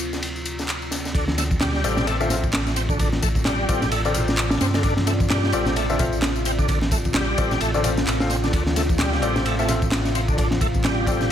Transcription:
Already playing: D2 C4 F4 A4 D5
0.00 tambourine
0.13 snare, tambourine
0.23 ride, tambourine
0.36 tambourine
0.45 ride, tambourine
0.59 snare, tambourine
0.69 clap, ride, tambourine
0.82 tambourine
0.91 snare, ride, tambourine
1.05 snare, tambourine
1.14 D2 D3 C4 F4 D5, kick, ride, tambourine
1.28 snare, high conga
1.38 A3, snare, ride, tambourine
1.50 kick, tambourine, high conga
1.61 G3, snare, clap, ride, tambourine, low conga
1.74 snare
1.84 A1 C4 F4 A4 D5, ride, tambourine
1.97 snare, tambourine, low conga
2.07 A3, ride, tambourine
2.20 D3 C4 F4 A4 E5, tambourine
2.30 F3 C4 F4 A4 E5, snare, ride, tambourine, low conga
2.44 kick, tambourine
2.53 snare, clap, ride, tambourine
2.67 snare, tambourine
2.76 C4, ride, tambourine
2.89 D3, kick, tambourine
2.99 D3, kick, ride, tambourine
3.13 snare, high conga
3.23 A3, kick, ride, tambourine
3.35 kick, tambourine, high conga
3.45 G3, snare, clap, ride, tambourine, low conga
3.69 A1 C4 F4 A4 D5, kick, ride, tambourine
3.81 snare, tambourine, low conga
3.91 A3, ride, tambourine
4.05 D3 C4 F4 A4 D5, tambourine
4.14 F3, ride, tambourine, low conga
4.28 snare, tambourine
4.37 clap, ride, tambourine
4.50 snare, tambourine
4.61 G2 C4, snare, ride, tambourine
4.74 D3, snare, ride, tambourine
4.83 D3, kick, ride, tambourine
4.97 snare, high conga
5.06 A3, snare, ride, tambourine
5.20 kick, tambourine, high conga
5.30 G3, snare, clap, ride, tambourine, low conga
5.44 snare
5.52 A1 C4 F4 A4 D5, ride, tambourine
5.66 snare, tambourine, low conga
5.76 A3, ride, tambourine
5.90 D3 C4 F4 A4 E5, tambourine
5.99 F3 C4 F4 A4 E5, kick, ride, tambourine, low conga
6.13 tambourine
6.22 snare, clap, ride, tambourine
6.36 tambourine
6.45 C4, ride, tambourine
6.59 D3, kick, tambourine
6.68 D3, kick, ride, tambourine
6.81 snare, high conga
6.91 A3, kick, ride, tambourine
7.04 kick, tambourine, high conga
7.14 G3, snare, clap, ride, tambourine, low conga
7.38 A1 C4 F4 A4 D5, kick, ride, tambourine
7.51 snare, tambourine, low conga
7.61 A1 A3, ride, tambourine
7.74 D3 C4 F4 A4 D5, tambourine
7.84 F3 C4 F4 A4 D5, ride, tambourine, low conga
7.97 snare, tambourine
8.07 A1, clap, ride, tambourine
8.20 C4 F4 A4 F5, snare, tambourine
8.30 C4, snare, ride, tambourine
8.44 D3, snare, tambourine
8.53 D2 D3 F5, kick, ride, tambourine
8.66 snare, high conga
8.76 A3, snare, ride, tambourine
8.89 kick, tambourine, high conga
8.99 G3, snare, clap, ride, tambourine, low conga
9.12 snare
9.22 A1 C4 F4 A4 D5, ride, tambourine
9.36 snare, tambourine, low conga
9.46 A3, ride, tambourine
9.59 A3 C4 F4 A4 E5, tambourine
9.68 F3 C4 F4 A4 E5, snare, ride, tambourine, low conga
9.82 kick, tambourine
9.92 snare, clap, ride, tambourine
10.05 snare, tambourine
10.15 C4, ride, tambourine
10.28 D3, kick, tambourine
10.38 D3, kick, ride, tambourine
10.51 snare, high conga
10.61 A3, kick, ride, tambourine
10.74 kick, tambourine, high conga
10.84 G3, snare, clap, ride, tambourine, low conga
11.07 A1 C4 F4 A4 D5, kick, ride, tambourine
11.21 snare, tambourine, low conga

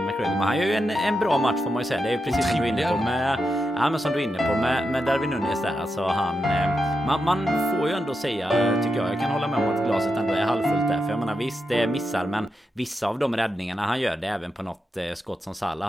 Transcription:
Already playing: A#3 D4 F4 A#4
0.24 G2 G5
0.95 A#5
1.30 A#3 D4 G4 A5
1.98 G5
2.33 F2 F5
2.84 A5
3.01 G5
3.37 F3 D4 A4 F5
4.05 D5
4.39 E2 E5
5.07 B5
5.42 G3 C#4 G4 A5
6.09 G5
6.44 D2 F5
6.77 G5
7.47 A3 D4 F4 F5
8.50 A#2 A#3 D4 F4 D5
9.20 G5
9.56 A2 G3 C#4 A4 F5
9.92 E5
10.28 E5
10.64 D3 F5
11.73 F3 D4 A4

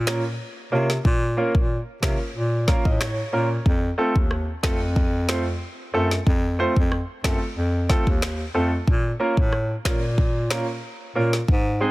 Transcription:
Already playing: A#2
0.07 A#3 C#4 F4 A#4, finger snap, snare
0.72 C3 A#3 C#4 F4 A#4
0.90 snare
1.05 A#2, kick
1.37 A#3 C#4 F4 A#4
1.55 A#2, kick
2.02 C3 A#3 C#4 F4 A#4, finger snap, kick, snare
2.35 A#2
2.67 A#3 C#4 F4 A#4 F5, kick, snare
2.85 A2 D#5, kick
3.00 C#5, finger snap, cross-stick, snare
3.33 A#2 A#3 C#4 F4 A#4
3.66 F2, kick
3.98 A3 C4 F4 A4
4.16 D#2, kick
4.31 cross-stick
4.63 F2 A3 C4 F4 A4, finger snap, kick, snare
4.96 kick
5.28 A3 C4 F4 C5, finger snap, snare
5.94 F#2 A3 C4 F4 A4
6.11 snare
6.27 F2, kick
6.59 A3 C4 F4 C5
6.76 F2, kick
6.92 cross-stick
7.24 F#2 A3 C4 F4 A4, finger snap, kick, snare
7.57 F2
7.89 A3 C4 F4 A4, kick, snare
8.07 D#2, kick
8.22 finger snap, snare
8.54 F2 A3 C4 F4 A4
8.87 A#2, kick
9.20 A#3 C#4 F4 A#4
9.37 A2, kick
9.53 cross-stick
9.85 A#2 A#3 C#4 F4 A#4, finger snap, kick, snare
10.18 kick
10.50 A#3 C#4 F4 A#4, finger snap, snare
11.15 A#2 A#3 C#4 F4 A#4
11.33 snare
11.48 G#2, kick
11.81 G#3 C4 D#4 G#4

